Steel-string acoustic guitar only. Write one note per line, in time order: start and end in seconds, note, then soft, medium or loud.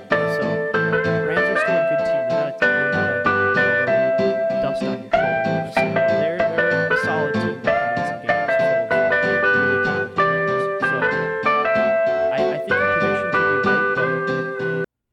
0.10 0.30 A2 medium
0.10 0.30 E3 medium
0.10 0.31 A3 medium
0.10 0.31 C4 medium
0.10 0.31 E4 medium
0.10 0.31 A4 medium
0.41 0.52 A2 medium
0.41 0.53 E3 medium
0.41 0.53 A3 medium
0.41 0.53 C4 medium
0.41 0.53 E4 medium
0.41 0.53 A4 medium
0.74 0.94 A2 medium
0.74 0.94 E3 medium
0.74 0.94 A3 medium
0.74 0.94 C4 medium
0.74 0.94 E4 medium
0.74 0.94 A4 medium
1.04 1.15 A2 medium
1.04 1.15 E3 medium
1.04 1.16 A3 medium
1.04 1.16 C4 medium
1.04 1.16 E4 medium
1.04 1.16 A4 medium
1.36 1.56 F3 medium
1.36 1.57 C4 medium
1.36 1.57 E4 medium
1.36 1.57 A4 medium
1.67 1.78 F3 medium
1.67 1.78 C4 medium
1.67 1.79 E4 medium
1.67 1.79 A4 medium
1.98 2.19 F3 medium
1.98 2.19 C4 medium
1.98 2.19 E4 medium
1.98 2.19 A4 medium
2.30 2.41 F3 medium
2.30 2.41 C4 medium
2.30 2.41 E4 medium
2.30 2.42 A4 medium
2.61 2.82 G2 medium
2.61 2.82 D3 medium
2.61 2.82 F3 medium
2.61 2.82 B3 medium
2.61 2.82 D4 medium
2.61 2.82 G4 medium
2.92 3.04 G2 medium
2.92 3.04 D3 medium
2.92 3.04 F3 medium
2.92 3.04 B3 medium
2.92 3.04 D4 medium
2.92 3.04 G4 medium
3.24 3.45 G2 medium
3.24 3.45 D3 medium
3.24 3.45 F3 medium
3.24 3.45 B3 medium
3.24 3.45 D4 medium
3.24 3.45 G4 medium
3.54 3.66 G2 medium
3.54 3.66 D3 medium
3.54 3.67 F3 medium
3.54 3.67 B3 medium
3.54 3.67 D4 medium
3.54 3.67 G4 medium
3.87 4.07 C3 medium
3.87 4.07 G3 medium
3.87 4.08 C4 medium
3.87 4.08 E4 medium
3.87 4.08 G4 medium
4.18 4.29 C3 medium
4.18 4.30 G3 medium
4.18 4.30 C4 medium
4.18 4.30 E4 medium
4.18 4.30 G4 medium
4.49 4.70 C3 medium
4.49 4.70 G3 medium
4.49 4.70 C4 medium
4.49 4.71 E4 medium
4.49 4.71 G4 medium
4.80 4.92 C3 medium
4.80 4.92 G3 medium
4.80 4.92 C4 medium
4.80 4.93 E4 medium
4.80 4.93 G4 medium
5.13 5.33 A2 medium
5.13 5.33 E3 medium
5.13 5.34 G3 medium
5.13 5.34 C4 medium
5.13 5.33 E4 medium
5.13 5.34 A4 medium
5.44 5.55 A2 medium
5.44 5.56 E3 medium
5.44 5.56 G3 medium
5.44 5.56 C4 medium
5.44 5.56 E4 medium
5.44 5.56 A4 medium
5.76 5.96 A2 medium
5.76 5.97 E3 medium
5.76 5.97 G3 medium
5.76 5.97 C4 medium
5.76 5.97 E4 medium
5.76 5.97 A4 medium
6.08 6.19 A2 medium
6.08 6.19 E3 medium
6.08 6.19 G3 medium
6.08 6.19 C4 medium
6.08 6.19 E4 medium
6.08 6.19 A4 medium
6.39 6.59 A2 medium
6.39 6.59 E3 medium
6.39 6.59 A3 medium
6.39 6.59 C4 medium
6.39 6.60 F4 medium
6.39 6.59 A4 medium
6.70 6.81 A2 medium
6.70 6.82 E3 medium
6.70 6.82 A3 medium
6.70 6.82 C4 medium
6.70 6.82 F4 medium
6.70 6.82 A4 medium
7.03 7.22 A2 medium
7.03 7.22 E3 medium
7.03 7.23 A3 medium
7.03 7.23 C4 medium
7.03 7.23 F4 medium
7.03 7.23 A4 medium
7.34 7.44 A2 medium
7.34 7.45 E3 medium
7.34 7.45 A3 medium
7.34 7.45 C4 medium
7.34 7.45 F4 medium
7.34 7.45 A4 medium
7.64 7.84 D3 medium
7.64 7.85 F3 medium
7.64 7.85 C4 medium
7.64 7.85 D4 medium
7.64 7.85 A4 medium
7.96 8.07 D3 medium
7.96 8.07 F3 medium
7.96 8.07 C4 medium
7.96 8.07 D4 medium
7.96 8.07 A4 medium
8.28 8.48 D3 medium
8.28 8.48 F3 medium
8.28 8.48 C4 medium
8.28 8.48 D4 medium
8.28 8.49 A4 medium
8.59 8.70 D3 medium
8.59 8.70 F3 medium
8.59 8.70 C4 medium
8.59 8.70 D4 medium
8.59 8.70 A4 medium
8.91 9.11 G2 medium
8.91 9.11 D3 medium
8.91 9.11 F3 medium
8.91 9.11 B3 medium
8.91 9.11 D4 medium
8.91 9.11 G4 medium
9.22 9.33 G2 medium
9.22 9.33 D3 medium
9.22 9.33 F3 medium
9.22 9.34 B3 medium
9.22 9.34 D4 medium
9.22 9.34 G4 medium
9.53 9.74 G2 medium
9.53 9.74 D3 medium
9.53 9.74 F3 medium
9.53 9.74 B3 medium
9.53 9.74 D4 medium
9.53 9.74 G4 medium
9.84 9.96 G2 medium
9.84 9.96 D3 medium
9.84 9.96 F3 medium
9.84 9.96 B3 medium
9.84 9.96 D4 medium
9.84 9.96 G4 medium
10.16 10.37 C3 medium
10.16 10.37 E3 medium
10.16 10.37 C4 medium
10.16 10.37 D4 medium
10.47 10.59 C3 medium
10.47 10.59 E3 medium
10.47 10.59 C4 medium
10.47 10.59 D4 medium
10.80 11.00 C3 medium
10.80 11.00 E3 medium
10.80 11.01 C4 medium
10.80 11.01 D4 medium
11.11 11.22 C3 medium
11.11 11.23 E3 medium
11.11 11.23 C4 medium
11.11 11.23 D4 medium
11.43 11.63 D3 medium
11.43 11.63 A3 medium
11.43 11.63 C4 medium
11.43 11.63 F#4 medium
11.43 11.64 A4 medium
11.74 11.86 D3 medium
11.74 11.86 A3 medium
11.74 11.86 C4 medium
11.74 11.86 F#4 medium
11.74 11.87 A4 medium
12.06 12.27 D3 medium
12.06 12.27 A3 medium
12.06 12.27 C4 medium
12.06 12.27 F#4 medium
12.06 12.27 A4 medium
12.37 12.49 D3 medium
12.37 12.49 A3 medium
12.37 12.49 C4 medium
12.37 12.49 F#4 medium
12.37 12.49 A4 medium
12.69 12.90 G2 medium
12.69 12.90 D3 medium
12.69 12.90 G3 medium
12.69 12.90 B3 medium
12.69 12.90 D4 medium
12.69 12.90 G4 medium
13.00 13.12 G2 medium
13.00 13.12 D3 medium
13.00 13.12 G3 medium
13.00 13.12 B3 medium
13.00 13.12 D4 medium
13.00 13.13 G4 medium
13.32 13.53 G2 medium
13.32 13.53 D3 medium
13.32 13.53 G3 medium
13.32 13.53 B3 medium
13.32 13.53 D4 medium
13.32 13.53 G4 medium
13.63 13.75 G2 medium
13.63 13.75 D3 medium
13.63 13.75 G3 medium
13.63 13.75 B3 medium
13.63 13.75 D4 medium
13.63 13.75 G4 medium
13.95 14.16 C3 medium
13.95 14.16 E3 medium
13.95 14.16 C4 medium
13.95 14.16 D4 medium
14.27 14.38 C3 medium
14.27 14.39 E3 medium
14.27 14.39 C4 medium
14.27 14.39 D4 medium
14.59 14.80 C3 medium
14.59 14.80 E3 medium
14.59 14.80 C4 medium
14.59 14.80 D4 medium